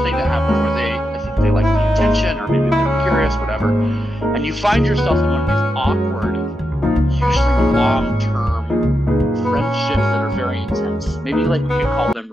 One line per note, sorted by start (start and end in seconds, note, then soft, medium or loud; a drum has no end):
0.00 0.21 C#2 medium
0.00 0.11 B3 medium
0.12 0.28 C4 medium
0.25 1.19 D#2 medium
0.25 1.38 C#4 medium
0.48 0.61 G#3 medium
0.48 0.61 C#4 medium
0.48 0.61 F#4 medium
0.48 0.61 A#4 medium
1.23 1.36 A#1 medium
1.37 2.31 G#1 medium
1.37 1.58 A#3 soft
1.37 1.58 D#4 soft
1.37 1.58 G#4 soft
1.37 1.59 C5 medium
1.62 1.77 E4 medium
1.76 2.36 D#4 medium
1.98 2.10 A#3 medium
1.98 2.10 D#4 medium
1.98 2.10 G#4 medium
1.98 2.10 C5 medium
2.34 muted upright bass stroke soft
2.47 3.18 C#2 medium
2.47 2.70 F3 medium
2.47 2.70 A#3 medium
2.47 2.70 D#4 medium
2.47 2.70 G#4 medium
2.72 2.88 E4 medium
2.86 3.47 C#4 medium
3.11 3.22 G#3 medium
3.11 3.23 C#4 medium
3.11 3.23 F#4 medium
3.11 3.23 A#4 medium
3.23 3.58 A#1 medium
3.60 4.68 G#1 medium
3.60 3.82 A#3 medium
3.60 3.82 D#4 soft
3.60 3.82 G#4 soft
3.60 3.82 C5 medium
4.21 4.34 A#3 medium
4.21 4.34 D#4 medium
4.21 4.34 G#4 medium
4.21 4.34 A#4 medium
4.72 5.09 C#2 medium
4.72 4.93 F3 medium
4.72 4.93 A#3 medium
4.72 4.94 D#4 medium
4.72 4.94 G#4 medium
4.98 5.13 B3 medium
5.10 5.46 D#2 medium
5.10 5.31 F3 medium
5.10 5.31 A#3 soft
5.10 5.48 C#4 medium
5.10 5.31 D#4 soft
5.10 5.31 F4 medium
5.47 5.83 G#2 medium
5.47 5.70 C#4 medium
5.84 6.20 F#2 medium
5.84 6.06 G#3 medium
5.84 6.07 C#4 medium
5.84 6.07 F#4 medium
5.84 6.07 A#4 medium
6.22 6.58 E2 medium
6.22 6.43 G#3 medium
6.22 6.43 C#4 soft
6.22 6.44 F#4 soft
6.22 6.44 A#4 medium
6.59 6.71 D#2 medium
6.71 6.84 C#2 medium
6.82 6.95 A#1 medium
6.82 6.95 F3 medium
6.82 6.95 A#3 medium
6.82 6.95 D#4 medium
6.82 6.95 F4 medium
6.96 7.32 C#2 medium
7.22 7.38 B3 medium
7.34 7.70 B1 medium
7.34 7.72 C#4 medium
7.57 8.06 F3 medium
7.57 8.06 A#3 medium
7.57 8.06 D#4 medium
7.57 8.06 G#4 medium
7.71 7.83 A#1 medium
7.71 7.94 C#4 medium
7.83 7.96 G#1 medium
7.96 8.08 F1 medium
8.09 8.45 G#1 medium
8.47 8.82 D#2 medium
8.70 8.82 F3 medium
8.70 8.82 A#3 medium
8.70 8.82 D#4 medium
8.70 8.82 G#4 medium
8.83 9.19 C#2 medium
9.06 9.55 A#2 medium
9.06 9.55 D#4 medium
9.06 9.56 G#4 medium
9.06 9.56 B4 medium
9.20 9.56 F#2 medium
9.45 9.61 B3 medium
9.56 9.94 A#2 medium
9.56 9.96 C#4 medium
9.94 10.31 G#2 medium
9.94 10.52 G#3 medium
9.94 10.52 C#4 soft
9.94 10.19 C#4 medium
9.94 10.52 F#4 soft
9.94 10.52 A#4 medium
10.32 10.68 F#2 medium
10.68 11.06 E2 medium
10.68 10.92 G#3 medium
10.68 10.92 C#4 soft
10.68 10.92 F#4 soft
10.68 10.92 A#4 medium
11.06 11.43 D#2 medium
11.32 11.44 A#3 medium
11.32 11.44 D#4 medium
11.32 11.44 G#4 medium
11.32 11.44 B4 medium
11.44 11.81 C#2 medium
11.70 11.86 B3 medium
11.82 12.13 A#1 medium
11.82 12.13 C#4 medium
12.07 12.13 G#3 medium
12.07 12.13 C#4 medium
12.07 12.13 F#4 medium
12.07 12.13 A#4 medium